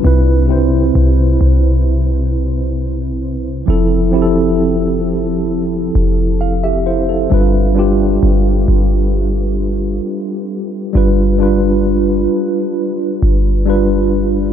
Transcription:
<<
  \new Staff \with { instrumentName = "Tine electric piano" } { \time 4/4 \key g \mixolydian \tempo 4 = 66 << { r1 | r2. <a' f''>16 <g' e''>16 <e' c''>16 <c' a'>16~ | <c' a'>16 r2. r8. | r1 | } \\ { <c c' e' b'>8 <c c' e' c''>4. r2 | <f c' e' a'>8 <f c' e' g' a'>4. r2 | <g d' f' b'>8 <g d' f' g'>4. r2 | <g d' f' b'>8 <g d' f' b'>4. r4 <g d' f' b'>4 | } >> }
  \new Staff \with { instrumentName = "808-style bass" } { \clef bass \time 4/4 \key g \mixolydian c,4 c,8 c,2~ c,8 | f,,2~ f,,8 f,,4. | g,,4 g,,8 g,,4. r4 | g,,4. r4 g,,4. | }
>>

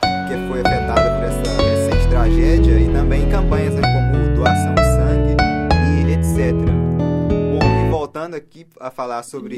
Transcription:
<<
  \new Staff \with { instrumentName = "Five-string banjo" } { \time 6/8 \key a \major \tempo 4. = 63 fis''4 fis''8 e''4 cis''8 | b'2 r4 | fis''4 fis''8 e''4 fis''8 | gis''2~ gis''8 r8 |
a''8 r2 r8 | }
  \new Staff \with { instrumentName = "Steel-string acoustic guitar" } { \clef bass \time 6/8 \key a \major << { r4 a4 b16 cis'16 a8 | r4 gis4 cis'8 gis8 | r4 a4 d'8 a8 | r4 gis4 d'8 gis8 |
<e a cis' fis'>8 r2 r8 | } \\ { fis,8 fis4 cis4. | r8 e4 b,4. | b,8 d4 fis,4. | e,8 e4 b,4. |
a,8 r2 r8 | } >> }
  \new Staff \with { instrumentName = "Upright bass" } { \clef bass \time 6/8 \key a \major fis,,4 cis,8 fis,,4 fis,8 | e,,4 b,,8 e,,4 fis,8 | b,,4 fis,8 b,,4 d,8 | e,4 b,,8 e,4 e,8 |
a,,8 r2 r8 | }
>>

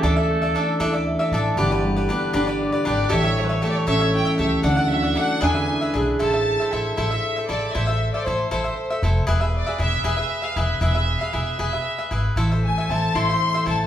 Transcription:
<<
  \new Staff \with { instrumentName = "Violin section" } { \time 6/8 \key d \major \tempo 4. = 78 r2. | r2 r8 d''8 | e''8 cis''32 b'32 cis''16 cis''32 d''32 cis''16 e''8 g''8 e''8 | fis''8 e''8 fis''8 gis''4~ gis''32 r16. |
\key a \minor a''4 e''8 e''4 d''8 | e''8. d''16 c''8 c''4~ c''32 r16. | r8 d''8 e''8 e''8. f''16 e''8 | e''8. f''16 e''8 e''4~ e''32 r16. |
r8 gis''8 a''8 c'''4 a''8 | }
  \new Staff \with { instrumentName = "Cavaquinho" } { \time 6/8 \key d \major <d' a' d'' e''>16 <a' d'' e''>8 <a' d'' e''>16 <d' a' d'' e''>8 <d' a' d'' e''>16 <a' d'' e''>8 <a' d'' e''>16 <d' a' d'' e''>8 | <d' g' b' d''>16 <g' b' d''>8 <g' b' d''>16 <d' g' b' d''>8 <d' g' b' d''>16 <g' b' d''>8 <g' b' d''>16 <d' g' b' d''>8 | <g' a' cis'' e''>16 <a' cis'' e''>8 <a' cis'' e''>16 <g' a' cis'' e''>8 <g' a' cis'' e''>16 <a' cis'' e''>8 <a' cis'' e''>16 <g' a' cis'' e''>8 | <d' a' d'' fis''>16 <a' d'' fis''>8 <a' d'' fis''>16 <d' a' d'' fis''>8 <d' gis' b' e''>16 <gis' b' e''>8 <gis' b' e''>16 <d' gis' b' e''>8 |
\key a \minor <e' a' c'' e''>16 <a' c'' e''>8 <a' c'' e''>16 <e' a' c'' e''>8 <e' a' c'' e''>16 <a' c'' e''>8 <a' c'' e''>16 <e' a' c'' e''>8 | <e' a' c'' e''>16 <a' c'' e''>8 <a' c'' e''>16 <e' a' c'' e''>8 <e' a' c'' e''>16 <a' c'' e''>8 <a' c'' e''>16 <e' a' c'' e''>8 | <e' gis' b' e''>16 <gis' b' e''>8 <gis' b' e''>16 <e' gis' b' e''>8 <e' gis' b' e''>16 <gis' b' e''>8 <gis' b' e''>16 <e' gis' b' e''>8 | <e' gis' b' e''>16 <gis' b' e''>8 <gis' b' e''>16 <e' gis' b' e''>8 <e' gis' b' e''>16 <gis' b' e''>8 <gis' b' e''>16 <e' gis' b' e''>8 |
<e' a' c'' e''>16 <a' c'' e''>8 <a' c'' e''>16 <e' a' c'' e''>8 <e' a' c'' e''>16 <a' c'' e''>8 <a' c'' e''>16 <e' a' c'' e''>8 | }
  \new Staff \with { instrumentName = "Trumpet" } { \time 6/8 \key d \major a'2 r4 | r2. | r2. | r2. |
\key a \minor r2. | r2. | r2. | r2. |
r2. | }
  \new Staff \with { instrumentName = "Harp" } { \time 6/8 \key d \major e8 a8 d'8 e'8 e''8 a''8 | d8 g8 b8 d'8 d''8 g''8 | e8 g8 a8 cis'8 e'8 g'8 | d8 fis8 a8 d'8 e'8 gis'8 |
\key a \minor r2. | r2. | r2. | r2. |
e8 a8 c'8 e'8 e''8 a''8 | }
  \new Staff \with { instrumentName = "Upright bass" } { \clef bass \time 6/8 \key d \major d,4. d,4 a,,8 | g,,4. g,,4 gis,,8 | a,,4. a,,4 cis,8 | d,4. e,4 b,,8 |
\key a \minor a,,4 a,,8 a,,8 r8 a,,8 | a,,4 a,,8 a,,8 r8 f,,8 | e,,4 e,,8 e,,8 r8 e,,8 | e,,4 e,,8 e,,8 r8 gis,,8 |
a,,4 a,,8 a,,8 r8 a,,8 | }
>>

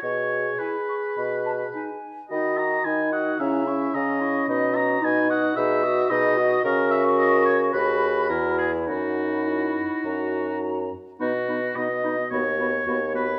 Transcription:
<<
  \new Staff \with { instrumentName = "Flute" } { \time 4/4 \key b \mixolydian \tempo 4 = 108 r4 gis''8 cis'''8 b''8 a''8 gis''4 | \key b \major b''8 dis'''8 b''8 dis'''8 ais''8 cis'''8 ais''8 cis'''8 | b''8 dis'''8 b''8 dis'''8 b''8 dis'''8 b''8 dis'''8 | cis'''2 b''2 |
b''2 ais''4. r8 | b''8 b''8 b''8 b''8 b''8 b''8 b''8 b''8 | }
  \new Staff \with { instrumentName = "Oboe" } { \time 4/4 \key b \mixolydian cis''4 b'2~ b'8 r8 | \key b \major dis''8 ais''8 gis''8 fis''8 e''4 dis''4 | dis''8 ais''8 gis''8 fis''8 e''4 dis''4 | ais'8 e''8 dis''8 cis''8 b'4 ais'8 gis'8 |
fis'2. r4 | fis'4 dis''4 cis''4. b'8 | }
  \new Staff \with { instrumentName = "Clarinet" } { \time 4/4 \key b \mixolydian r4 e'4 r4 dis'4 | \key b \major dis'8 fis'8 dis'8 fis'8 cis'8 e'8 cis'8 e'8 | dis'8 fis'8 dis'8 fis'8 dis'8 fis'8 dis'8 fis'8 | fis'2 fis'4 e'4 |
dis'4 e'4 fis'4. r8 | dis'8 dis'8 dis'8 dis'8 fis'8 fis'8 fis'8 fis'8 | }
  \new Staff \with { instrumentName = "French horn" } { \time 4/4 \key b \mixolydian gis'2.~ gis'8 r8 | \key b \major fis'4 dis'4 e'8 cis'4.~ | cis'4 dis'4 gis'8 fis'8 gis'8 fis'8 | ais'2 gis'4 fis'8 r8 |
dis'2.~ dis'8 r8 | b8 b8 b8 b8 b8 b8 b8 b8 | }
  \new Staff \with { instrumentName = "Bassoon" } { \clef bass \time 4/4 \key b \mixolydian b,4 r4 b,4 r4 | \key b \major dis4 dis4 cis4 cis4 | b,4 b,4 b,4 b,4 | cis2 dis,4 e,4 |
fis,2 fis,4. r8 | b,4 b,4 dis,4 dis,4 | }
>>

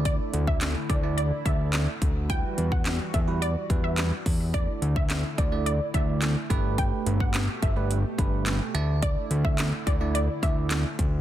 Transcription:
<<
  \new Staff \with { instrumentName = "Synth pluck" } { \time 4/4 \key d \major \tempo 4 = 107 d''8 r16 e''16 r8 d''8 d''8 e''16 r4 r16 | g''8 r16 fis''16 r8 e''8 d''16 r8 e''8 r8. | d''8 r16 e''16 r8 d''8 d''8 e''16 r4 r16 | g''8 r16 fis''16 r8 e''4 r4. |
d''8 r16 e''16 r8 d''8 d''8 e''16 r4 r16 | }
  \new Staff \with { instrumentName = "Tine electric piano" } { \time 4/4 \key d \major <a d' e' d''>4 r8 <e' d''>16 <a d' e' d''>8 r16 <a d' e' d''>8. r8. | <g e' fis' b'>8. r8. <fis' a'>16 <g e' fis' b'>8 r16 <g e' fis' b'>8. r8. | <a d' e' d''>8. r8. <e' d''>16 <a d' e' d''>8 r16 <a d' e' d''>8. r16 <a d' g' b'>8~ | <a d' g' b'>4 r8 <g' a'>16 <a d' g' b'>8 r16 <a d' g' b'>8. r16 <a d' e' d''>8~ |
<a d' e' d''>4 r8 <e' d''>16 <a d' e' d''>8 r16 <a d' e' d''>8. r8. | }
  \new Staff \with { instrumentName = "Analog synth pad" } { \time 4/4 \key d \major << { <d e'>1 | <e fis'>1 | <d e'>2.~ <d e'>8 <b, g'>8~ | <b, g'>2.~ <b, g'>8 <d e'>8~ |
<d e'>1 | } \\ { a1 | g1 | a1~ | a1~ |
a1 | } >> }
  \new Staff \with { instrumentName = "Analog synth bass" } { \clef bass \time 4/4 \key d \major d,8 d,4 d,4 d,4 d,8~ | d,8 e,4 e,4 e,4 e,8~ | e,8 d,4 d,4 d,4 g,,8~ | g,,8 g,,4 g,,4 g,,4 d,8~ |
d,8 d,4 d,4 d,4 d,8 | }
  \new DrumStaff \with { instrumentName = "Drums" } \drummode { \time 4/4 <hh bd>8 hh16 bd16 <hc hh sn>8 <hh bd>8 hh8 <hh bd>8 <hc hh sn>8 <hh bd>8 | <hh bd>8 hh16 bd16 <hc hh sn>8 <hh bd>8 hh8 <hh bd>8 <hc hh sn>8 <hho bd>8 | <hh bd>8 hh16 bd16 <hc hh sn>8 <hh bd>8 hh8 <hh bd>8 <hc hh sn>8 <hh bd>8 | <hh bd>8 hh16 bd16 <hc hh sn>8 <hh bd>8 hh8 <hh bd>8 <hc hh sn>8 hh8 |
<hh bd>8 hh16 bd16 <hc hh sn>8 <hh bd>8 hh8 <hh bd>8 <hc hh sn>8 <hh bd>8 | }
>>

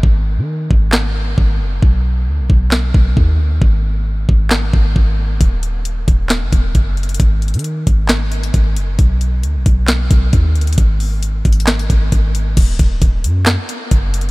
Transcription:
<<
  \new Staff \with { instrumentName = "808-style bass" } { \clef bass \time 4/4 \key ees \minor \tempo 4 = 134 aes,,8. ees8. aes,,4. aes,,8 ges,,8 | b,,4 d,16 b,,16 b,,4 b,,8 dis,8 d,16 dis,16 | aes,,4. aes,,4 aes,,8 aes,,4 | ees,,4. ees,,8. ges,,16 ees,,8 ges,,4 |
aes,,8. ees8. aes,,4. aes,,8 ges,,8 | b,,4 d,16 b,,16 b,,4 b,,8 dis,8 d,16 dis,16 | aes,,4. aes,,4 aes,,8 aes,,4 | ees,,8 ees,,8 ees,,8 ges,8. r8. ges,,4 | }
  \new DrumStaff \with { instrumentName = "Drums" } \drummode { \time 4/4 bd4 r8 bd8 <hc sn>4 bd4 | bd4 r8 bd8 <hc sn>8 bd8 bd4 | bd4 r8 bd8 <hc sn>8 bd8 bd4 | <hh bd>8 hh8 hh8 <hh bd>8 <hc hh sn>8 <hh bd>8 <hh bd>8 hh32 hh32 hh32 hh32 |
<hh bd>8 hh32 hh32 hh32 hh32 hh8 <hh bd>8 <hc hh sn>8 hh16 hh16 <hh bd>8 hh8 | <hh bd>8 hh8 hh8 <hh bd>8 <hc hh sn>8 <hh bd>8 <hh bd>8 hh32 hh32 hh32 hh32 | <hh bd>8 hho8 \tuplet 3/2 { hh16 r16 r16 <hh bd>16 hh16 hh16 } <hc hh sn>16 hh16 <hh bd>8 <hh bd>8 hh8 | <cymc hh bd>8 <hh bd>8 <hh bd>8 hh8 <hc hh sn>8 hh8 \tuplet 3/2 { <hh bd>16 r16 r16 hh16 hh16 r16 } | }
>>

